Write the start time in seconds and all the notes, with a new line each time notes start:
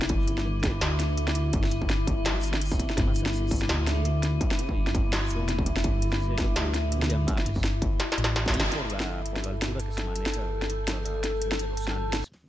Already playing: E4
0.01 snare
0.09 G1, kick, closed hi-hat
0.28 closed hi-hat
0.38 snare
0.63 kick, snare, closed hi-hat
0.81 D2, snare, closed hi-hat
1.00 snare, closed hi-hat
1.18 closed hi-hat
1.28 snare
1.35 closed hi-hat
1.53 G1, kick, closed hi-hat
1.63 snare
1.71 closed hi-hat
1.82 kick
1.90 snare
2.07 G1, kick, closed hi-hat
2.26 snare, closed hi-hat
2.44 closed hi-hat
2.54 snare
2.62 closed hi-hat
2.72 kick
2.79 kick, closed hi-hat
2.90 snare
2.97 G1, kick, snare, closed hi-hat
3.16 closed hi-hat
3.26 snare
3.51 kick, closed hi-hat
3.62 snare
3.69 D2, snare, closed hi-hat
3.87 snare, closed hi-hat
4.05 closed hi-hat
4.23 snare, closed hi-hat
4.41 kick, closed hi-hat
4.51 snare
4.59 closed hi-hat
4.69 kick
4.77 G1
4.87 snare
4.95 kick, closed hi-hat
5.13 snare, closed hi-hat
5.30 F1, closed hi-hat
5.49 snare, closed hi-hat
5.59 kick
5.66 kick, closed hi-hat
5.76 snare
5.84 G1, kick, closed hi-hat
6.02 closed hi-hat
6.12 snare
6.38 kick, snare, closed hi-hat
6.56 D2, snare, closed hi-hat
6.74 snare, closed hi-hat
6.92 closed hi-hat
7.02 snare
7.10 closed hi-hat
7.28 kick, closed hi-hat
7.38 snare
7.46 G1, closed hi-hat
7.56 kick
7.64 snare
7.82 kick, closed hi-hat
8.00 snare, closed hi-hat
8.12 snare
8.18 A1, closed hi-hat
8.24 snare
8.36 snare, closed hi-hat
8.46 kick, snare
8.54 G#1, kick, closed hi-hat
8.60 snare
8.72 G1 G3 D4 A4, snare, closed hi-hat
8.90 closed hi-hat
9.00 snare
9.26 closed hi-hat
9.36 snare
9.44 closed hi-hat
9.62 snare, closed hi-hat
9.80 closed hi-hat
9.98 snare, closed hi-hat
10.16 closed hi-hat
10.26 snare
10.34 closed hi-hat
10.62 snare
10.70 closed hi-hat
10.88 snare, closed hi-hat
11.06 closed hi-hat
11.24 snare, closed hi-hat
11.42 closed hi-hat
11.51 snare
11.59 closed hi-hat
11.77 closed hi-hat
11.87 snare
12.13 snare, closed hi-hat